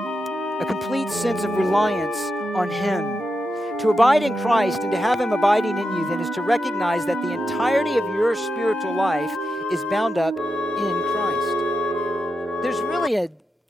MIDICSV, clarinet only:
0, 0, Header, 1, 2, 480
1, 0, Start_track
1, 0, Tempo, 1050788
1, 508, Time_signature, 3, 2, 24, 8
1, 2421, Tempo, 1013514
1, 4821, Tempo, 1052632
1, 6054, End_track
2, 0, Start_track
2, 0, Title_t, "Clarinet"
2, 0, Program_c, 0, 71
2, 18, Note_on_c, 0, 60, 47
2, 144, Note_on_c, 0, 63, 45
2, 151, Note_off_c, 0, 60, 0
2, 267, Note_on_c, 0, 60, 43
2, 274, Note_off_c, 0, 63, 0
2, 387, Note_on_c, 0, 55, 44
2, 394, Note_off_c, 0, 60, 0
2, 508, Note_off_c, 0, 55, 0
2, 510, Note_on_c, 0, 53, 52
2, 631, Note_on_c, 0, 56, 50
2, 638, Note_off_c, 0, 53, 0
2, 751, Note_on_c, 0, 62, 43
2, 758, Note_off_c, 0, 56, 0
2, 859, Note_on_c, 0, 65, 51
2, 866, Note_off_c, 0, 62, 0
2, 981, Note_on_c, 0, 62, 46
2, 988, Note_off_c, 0, 65, 0
2, 1099, Note_on_c, 0, 56, 44
2, 1106, Note_off_c, 0, 62, 0
2, 1217, Note_on_c, 0, 53, 44
2, 1223, Note_off_c, 0, 56, 0
2, 1337, Note_on_c, 0, 56, 45
2, 1344, Note_off_c, 0, 53, 0
2, 1460, Note_on_c, 0, 62, 47
2, 1467, Note_off_c, 0, 56, 0
2, 1580, Note_on_c, 0, 65, 46
2, 1587, Note_off_c, 0, 62, 0
2, 1694, Note_on_c, 0, 62, 47
2, 1701, Note_off_c, 0, 65, 0
2, 1815, Note_on_c, 0, 56, 46
2, 1822, Note_off_c, 0, 62, 0
2, 1932, Note_off_c, 0, 56, 0
2, 1935, Note_on_c, 0, 55, 53
2, 2059, Note_on_c, 0, 59, 44
2, 2065, Note_off_c, 0, 55, 0
2, 2180, Note_on_c, 0, 62, 44
2, 2187, Note_off_c, 0, 59, 0
2, 2300, Note_on_c, 0, 65, 46
2, 2307, Note_off_c, 0, 62, 0
2, 2416, Note_on_c, 0, 62, 50
2, 2423, Note_off_c, 0, 65, 0
2, 2541, Note_on_c, 0, 59, 44
2, 2548, Note_off_c, 0, 62, 0
2, 2665, Note_on_c, 0, 55, 44
2, 2672, Note_off_c, 0, 59, 0
2, 2787, Note_on_c, 0, 59, 47
2, 2794, Note_off_c, 0, 55, 0
2, 2910, Note_on_c, 0, 62, 43
2, 2917, Note_off_c, 0, 59, 0
2, 3034, Note_on_c, 0, 65, 48
2, 3042, Note_off_c, 0, 62, 0
2, 3153, Note_on_c, 0, 62, 50
2, 3160, Note_off_c, 0, 65, 0
2, 3276, Note_on_c, 0, 59, 45
2, 3284, Note_off_c, 0, 62, 0
2, 3393, Note_off_c, 0, 59, 0
2, 3400, Note_on_c, 0, 60, 52
2, 3517, Note_on_c, 0, 63, 52
2, 3525, Note_off_c, 0, 60, 0
2, 3639, Note_on_c, 0, 67, 48
2, 3647, Note_off_c, 0, 63, 0
2, 3761, Note_on_c, 0, 68, 50
2, 3768, Note_off_c, 0, 67, 0
2, 3887, Note_on_c, 0, 67, 56
2, 3894, Note_off_c, 0, 68, 0
2, 3998, Note_on_c, 0, 63, 49
2, 4005, Note_off_c, 0, 67, 0
2, 4117, Note_on_c, 0, 60, 48
2, 4124, Note_off_c, 0, 63, 0
2, 4229, Note_on_c, 0, 63, 52
2, 4236, Note_off_c, 0, 60, 0
2, 4343, Note_on_c, 0, 67, 48
2, 4350, Note_off_c, 0, 63, 0
2, 4461, Note_on_c, 0, 68, 52
2, 4469, Note_off_c, 0, 67, 0
2, 4586, Note_on_c, 0, 67, 50
2, 4593, Note_off_c, 0, 68, 0
2, 4697, Note_on_c, 0, 63, 51
2, 4704, Note_off_c, 0, 67, 0
2, 4816, Note_off_c, 0, 63, 0
2, 4819, Note_on_c, 0, 68, 62
2, 5701, Note_off_c, 0, 68, 0
2, 5778, Note_on_c, 0, 68, 55
2, 6054, Note_off_c, 0, 68, 0
2, 6054, End_track
0, 0, End_of_file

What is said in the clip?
A complete sense of reliance on him. To abide in Christ and to have him abiding in you, then, is to recognize that the entirety of your spiritual life is bound up in Christ. There's really a